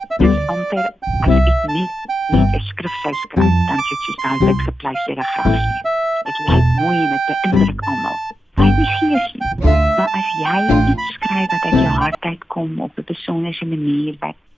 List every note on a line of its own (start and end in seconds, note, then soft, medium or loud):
0.11 0.16 E5 medium
0.19 0.43 D2 medium
0.19 0.29 D3 medium
0.19 0.30 G3 medium
0.19 0.30 B3 medium
0.19 0.29 D4 medium
0.19 0.30 G4 medium
0.23 0.72 D5 medium
0.77 0.88 F5 medium
1.03 1.26 G5 medium
1.07 1.13 A1 soft
1.13 1.19 A#1 medium
1.20 1.26 B1 medium
1.26 1.49 C2 medium
1.26 1.36 C3 medium
1.26 1.36 E3 medium
1.26 1.36 G3 medium
1.26 1.36 C4 medium
1.26 1.37 E4 medium
1.26 1.65 E5 medium
1.68 2.04 A5 medium
2.09 2.56 G5 medium
2.32 2.54 G1 medium
2.32 2.42 C3 medium
2.32 2.42 E3 medium
2.32 2.42 G3 medium
2.32 2.42 C4 medium
2.32 2.42 E4 medium
2.86 3.10 B5 medium
3.12 3.24 C6 medium
3.36 3.59 F2 medium
3.36 3.45 F3 medium
3.36 3.46 G3 medium
3.36 3.46 C4 medium
3.36 3.46 G4 medium
3.41 3.79 A5 medium
3.78 4.13 D6 medium
4.19 4.65 C6 medium
4.40 4.62 C2 medium
4.40 4.50 F3 medium
4.40 4.50 G3 medium
4.40 4.50 C4 medium
4.40 4.50 G4 medium
4.95 5.06 F5 medium
5.21 5.81 G5 medium
5.45 5.67 A1 medium
5.45 5.54 E3 medium
5.45 5.54 A3 medium
5.45 5.54 C4 medium
5.45 5.54 E4 medium
5.85 6.21 E5 medium
6.26 6.78 A5 medium
6.47 6.70 E1 medium
6.47 6.57 E3 medium
6.47 6.58 A3 medium
6.47 6.58 C4 medium
6.47 6.58 E4 medium
6.78 7.51 G5 medium
7.52 7.75 G1 medium
7.52 7.61 C3 medium
7.52 7.62 G3 medium
7.52 7.62 C4 medium
7.52 7.62 D4 medium
7.52 7.62 G4 medium
7.56 7.67 B5 medium
7.83 8.30 A5 medium
8.57 8.80 G1 medium
8.57 8.67 D3 medium
8.57 8.67 G3 medium
8.57 8.67 B3 medium
8.57 8.68 D4 medium
8.57 8.68 G4 medium
8.57 9.14 G5 medium
9.14 9.26 F5 medium
9.41 9.51 B1 soft
9.41 9.52 G5 medium
9.52 9.58 C2 medium
9.58 9.63 C#2 medium
9.64 9.86 D2 medium
9.64 9.73 D3 medium
9.64 9.73 A3 medium
9.64 9.86 A3 medium
9.64 9.73 D4 medium
9.64 9.86 D4 medium
9.64 9.86 F4 medium
9.64 9.73 F4 medium
9.64 10.06 E5 medium
10.07 10.45 A5 medium
10.45 10.93 G5 medium
10.69 10.91 A1 medium
10.69 10.78 D3 medium
10.69 10.77 A3 medium
10.69 10.91 A3 medium
10.69 10.78 D4 medium
10.69 10.91 D4 medium
10.69 10.91 F4 medium
10.69 10.78 F4 medium
10.98 11.09 B5 medium
11.22 11.46 A5 medium
11.49 11.96 A5 medium
11.72 11.95 C2 medium
11.72 11.81 C3 medium
11.72 11.81 E3 medium
11.72 11.81 A3 medium
11.72 11.94 A3 medium
11.72 11.81 C4 medium
11.72 11.95 C4 medium
11.72 11.81 E4 medium
11.72 11.95 E4 medium
12.01 12.06 G5 medium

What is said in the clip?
Dis amper as ek net net 'n skrif sou skryf, dan sit jy staan wit gepleisterde grafsteen dit lyk mooi en dit beïndruk almal. Maar dit nie gees nie. Maar as jy iets skryf wat uit jou hart uitkom op 'n besondere manier wat